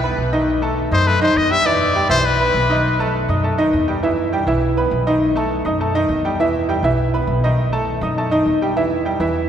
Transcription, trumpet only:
0.93 C5
1.07 B4
1.23 C5
1.37 D#5
1.51 E5
1.66 D5
2.10 C5
2.25 B4

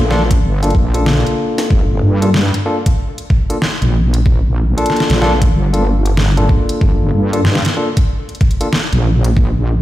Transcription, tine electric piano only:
0.11 A#3 D4 F4 A4
0.63 A#3 D4 F4 A4
0.94 A#3 D4 F4 A4
2.22 A#3 D4 F4 A4
2.66 A#3 D4 F4 A4
3.50 A#3 D4 F4 A4
4.77 A#3 D4 F4 A4
5.21 A#3 D4 F4 A4
5.73 A#3 D4 F4 A4
6.37 A#3 D4 F4 A4
7.33 A#3 D4 F4 A4
7.77 A#3 D4 F4 A4
8.61 A#3 D4 F4 A4

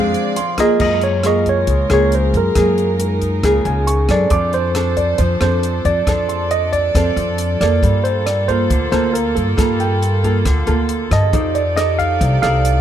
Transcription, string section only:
Already playing: C4 G#4 D5
0.80 G#3 F4 A#4
2.54 D#4
4.31 D4 A4 C5
6.07 D5
7.83 A#3 F4
11.33 D#4 G4 D5

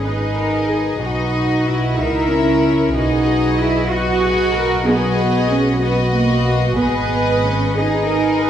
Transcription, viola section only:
0.06 B4
0.39 A#4
0.70 G#4
1.02 F#4
1.98 A#4
2.95 G#4
3.89 F#4
4.21 G#4
4.53 A#4
4.85 G#4
5.80 F#4
6.77 B4
7.76 G#4
8.08 A#4
8.42 B4

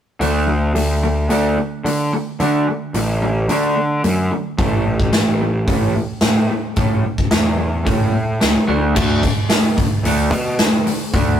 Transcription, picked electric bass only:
0.20 D2
0.74 D2
1.29 D2
1.84 D3
2.40 D3
2.94 A1
3.48 D3
4.04 F#2
4.58 A1
5.13 A1
5.67 A1
6.22 A2
6.77 A2
7.31 E2
7.86 A2
8.42 C#2
8.68 D2
8.96 D2
10.03 D2
10.31 B2
11.13 D2

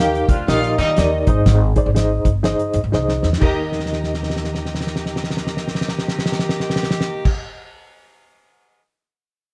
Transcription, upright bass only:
Already playing: D#2
0.29 D2
0.48 A#1
0.78 D#3
0.97 D#2
1.27 G#1
1.46 G#1
1.86 G#1
2.26 G1
2.74 G#1
2.84 G#1
2.93 C2
3.24 E2
3.42 D#2

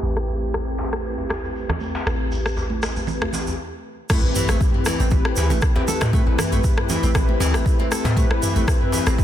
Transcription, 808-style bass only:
0.03 A1
2.06 A1
4.23 A1
4.48 A1
5.00 A1
5.37 D2
5.51 A1
6.02 A2
6.27 A1
6.52 A1
7.03 A1
7.40 D2
7.54 A1
8.05 A2
8.30 A1
8.56 A1
9.07 A1

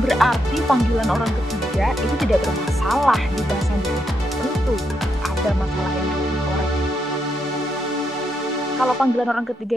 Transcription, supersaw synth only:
0.10 D4 F#4 B4
0.45 D4 F#4 A4
0.80 D4 F#4 A4
1.27 D4 F#4 A4
1.62 D4 F#4 B4
1.74 D4 F#4 A4
1.97 D4 F#4 B4
2.32 D4 F#4 A4
2.68 D4 F#4 A4
3.14 D4 F#4 A4
3.50 D4 F#4 B4
3.61 D4 F#4 A4
3.85 D4 F#4 B4
4.20 D4 F#4 A4
4.55 D4 F#4 A4
5.02 D4 F#4 A4
5.37 D4 F#4 B4
5.49 D4 F#4 A4

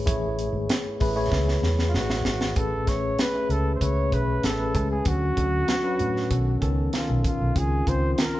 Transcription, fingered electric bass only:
0.07 A1
0.53 G#1
1.01 A1
1.32 C#2
1.62 E2
1.94 A1
2.25 G#1
2.56 A1
2.88 A1
3.49 C#2
3.81 C#2
4.12 B1
4.44 A1
4.75 C#2
5.06 D2
5.37 D2
6.00 A2
6.30 B1
6.61 C#2
7.10 B1
7.24 A1
7.41 B1
7.56 C#2
7.87 C#2

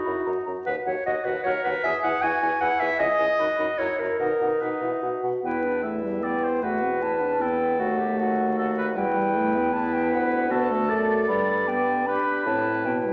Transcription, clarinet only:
Already playing: F#4
0.66 B4
0.86 C#5
1.06 D#5
1.25 B4
1.43 C#5
1.64 B4
1.84 E5
2.04 F#5
2.22 G#5
2.60 F#5
2.80 E5
2.99 D#5
3.78 C#5
3.99 A#4
4.19 A#4
4.61 B4
5.44 E4
5.64 D4
5.83 E4
6.62 F#4
7.02 E4
7.21 D4
7.40 E4
7.79 F#4
7.99 G4
8.19 F#4
8.97 E4
9.73 E4
10.50 F#4
10.89 A4
12.07 G4
12.47 E4
12.85 E4

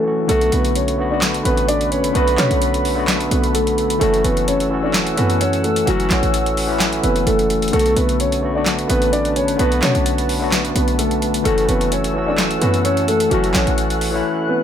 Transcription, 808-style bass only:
0.29 B1
0.52 B1
1.45 A1
2.15 B1
2.38 B2
2.50 B1
3.31 B1
4.01 F#1
4.24 F#1
5.17 F#2
5.87 F#1
6.11 A1
6.23 A1
7.03 F#1
7.27 F#1
7.73 B1
7.96 B1
8.90 A1
9.59 B1
9.83 B2
9.95 B1
10.76 B1
11.45 F#1
11.69 F#1
12.62 F#2
13.31 F#1
13.55 A1
13.67 A1

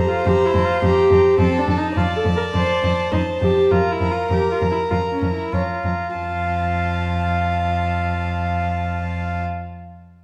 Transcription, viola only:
0.09 F4
0.27 G4
0.46 E4
0.65 F4
0.83 G4
1.40 C4
1.59 D4
1.78 D#4
1.97 F4
2.16 A4
2.37 A#4
2.55 C5
3.12 D#4
3.41 G4
3.71 F4
3.92 E4
4.12 F4
4.32 G4
4.52 F4
4.71 E4
4.90 F4
5.12 C#4
5.32 E4
5.53 F4
6.17 F4

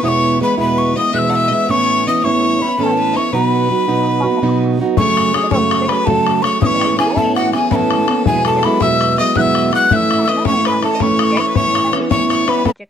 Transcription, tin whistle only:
0.04 D#6
0.08 C#6
0.43 B5
0.60 B5
0.78 C#6
0.97 D#6
1.15 F#6
1.19 E6
1.71 C#6
2.08 D#6
2.24 C#6
2.62 B5
2.79 B5
2.84 A5
3.17 C#6
3.34 A#5
3.46 B5
4.97 C#6
5.34 D#6
5.52 C#6
5.88 B5
6.05 A5
6.42 C#6
6.62 D#6
6.66 C#6
6.99 G#5
7.17 A5
7.35 F#5
7.54 G#5
7.71 A5 B5
8.27 G#5
8.47 A5
8.65 B5
8.82 E6
9.20 D#6
9.37 F#6
9.41 E6
9.75 F#6
9.92 E6 F#6
10.24 E6
10.29 D#6
10.47 C#6
10.67 B5
10.84 A5
11.02 C#6
11.19 D#6
11.24 C#6
11.36 B5
11.41 C#6
11.56 C#6
12.11 C#6
12.49 B5
12.67 B5

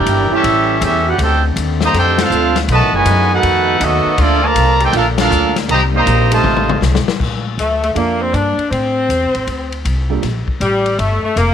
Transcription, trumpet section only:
Already playing: E4 A#4 D5 G5
0.33 C#4 G4 A4 E5
0.84 C#4 G4 A4 E5
1.08 D4 G4 B4 F#5
1.22 D#4 A4 C5 G5
1.84 G4 C5 D#5 A#5
1.98 D#4 A4 C5 G5
2.22 D4 A4 C5 F5
2.72 F#4 B4 D#5 A5
2.95 F#4 B4 D#5 G#5
3.33 D#4 A4 B4 F#5
3.82 B3 F#4 A4 D#5
4.20 A#3 F4 A4 D5
4.45 F4 D5 A5 A#5
4.83 D#4 A4 C5 G5
4.95 D4 A4 A#4 F5
5.20 D4 A4 A#4 F5
5.71 G4 C5 D#5 A#5
5.96 G4 C5 D#5 A#5
6.33 F4 C5 D#5 A5

